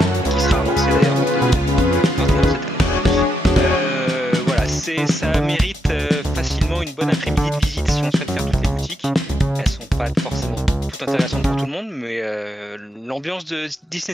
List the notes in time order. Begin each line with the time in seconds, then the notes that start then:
Already playing: D3 C#4 F#4
0.00 F#2 F#5, snare
0.14 C#5, closed hi-hat
0.25 C#2 C#3 B3 C#4 F4 G#4 B4, closed hi-hat
0.40 closed hi-hat
0.51 kick, closed hi-hat
0.65 C#4 F4 G#4 B4, closed hi-hat
0.77 C#2, closed hi-hat
0.91 closed hi-hat
1.02 C#3, snare
1.16 C#4 F4 G#4 B4, closed hi-hat
1.27 closed hi-hat
1.42 B2, closed hi-hat
1.52 C#2, kick, closed hi-hat
1.67 C#4 F4 G#4 B4, closed hi-hat
1.78 F2, kick, closed hi-hat
1.93 closed hi-hat
2.04 snare
2.18 C#2 C#4 F4 G#4 B4, closed hi-hat
2.28 D2, kick, closed hi-hat
2.43 D#2, kick, closed hi-hat
2.55 E3 G#3 D4
2.79 E1 D4 F#4 G#4 C#5, kick, snare, crash
3.05 E1 D4 F#4 G#4 C#5, kick, snare
3.44 E1 D4 F#4 G#4 C#5, kick, snare
3.56 E1 D4 F#4 G#4 C#5, kick, snare, crash
4.08 snare
4.33 snare
4.47 snare
4.58 D2, kick, closed hi-hat
4.72 closed hi-hat
4.83 closed hi-hat
4.97 D3, closed hi-hat
5.09 snare
5.23 D2, closed hi-hat
5.34 D3, kick, closed hi-hat
5.49 closed hi-hat
5.59 kick, closed hi-hat
5.74 closed hi-hat
5.85 D2, kick, closed hi-hat
5.99 closed hi-hat
6.11 snare
6.25 D2, closed hi-hat
6.35 C2, closed hi-hat
6.50 C#2, closed hi-hat
6.61 D2, kick, closed hi-hat
6.75 closed hi-hat
6.87 closed hi-hat
7.01 D3, closed hi-hat
7.12 snare
7.26 D2, closed hi-hat
7.37 D3, kick, closed hi-hat
7.52 closed hi-hat
7.62 kick, closed hi-hat
7.77 D2, closed hi-hat
7.88 D3, kick, closed hi-hat
8.03 closed hi-hat
8.14 snare
8.28 F#2, closed hi-hat
8.39 C#2, closed hi-hat
8.53 C2, kick, closed hi-hat
8.64 C#2, kick, closed hi-hat
8.79 closed hi-hat
8.90 closed hi-hat
9.04 C#3, closed hi-hat
9.16 snare
9.29 C#2, closed hi-hat
9.40 C#3, kick, closed hi-hat
9.55 closed hi-hat
9.66 kick, closed hi-hat
9.81 closed hi-hat
9.91 C#2, kick, closed hi-hat
10.06 closed hi-hat
10.17 snare
10.31 C#2, closed hi-hat
10.42 B1, closed hi-hat
10.57 C2, closed hi-hat
10.68 C#2, kick, closed hi-hat
10.82 closed hi-hat
10.93 closed hi-hat
11.07 C#3, closed hi-hat
11.19 snare
11.33 C#2, closed hi-hat
11.44 C#3, kick, closed hi-hat
11.59 closed hi-hat